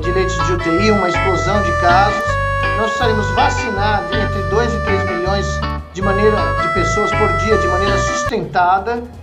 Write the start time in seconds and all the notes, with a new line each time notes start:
0.03 A1 C#5
0.39 G1 C#4 E4 A4
0.59 C#4 E4 A4 E5
0.78 A1
1.14 F#1 C#4 E4 A4 E5
1.53 E1 D5
1.89 B1 B3 E4 G4
2.08 B3 E4 G4
2.27 G1 C#5
2.63 B3 E4 G4
3.02 G1 B4
3.38 F#1 B3 D4 G4
3.57 B3 D4 G4
3.77 G1 D5
4.12 F#1 B3 D4 G4
4.52 D2
4.87 F#2 A3 D4 F#4
5.07 A3 D4 F#4
5.26 D2
5.63 A3 D4 F#4
6.02 A1 C#5
6.37 G1 A3 C#4 E4
6.57 A3 C#4 E4 E5
6.76 A1
7.12 F#1 A3 C#4 E4 E5
7.51 E1 D5
7.87 B1 B3 E4 G4
8.07 B3 E4 G4
8.26 G1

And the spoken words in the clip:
de leitos de UTI, uma explosão de casos. Nós precisaríamos vacinar entre 2 e 3 milhões de, maneira, de pessoas por dia de maneira sustentada,